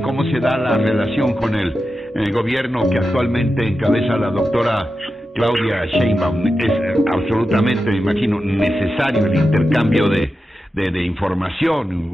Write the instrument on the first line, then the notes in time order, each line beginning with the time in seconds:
felt piano
Already playing: G#2 E5
0.18 E3
0.42 D#5
0.69 G#3 B3 E4 C#5
1.21 C#5
1.75 B4
2.81 F#2 C#5
3.36 C#3
3.85 A#3 C#4 F#4 D#5
4.38 C#5
5.40 A#4
5.93 F#2 D#5
6.44 A#3
6.68 C#5
6.95 C#4 D#4 A#4
7.48 G#2 A#4
8.05 G#3 G#4
8.59 B3 D#4 D#5
9.14 G#2 C#5
9.35 D#3
9.53 B3
9.70 D#4
9.88 B3
9.94 B4
10.03 G#3
10.21 D#4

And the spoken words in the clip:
¿Cómo se da la relación con el, el gobierno que actualmente encabeza la doctora Claudia Sheinbaum? Es eh, absolutamente, me imagino, necesario el intercambio de, de, de información,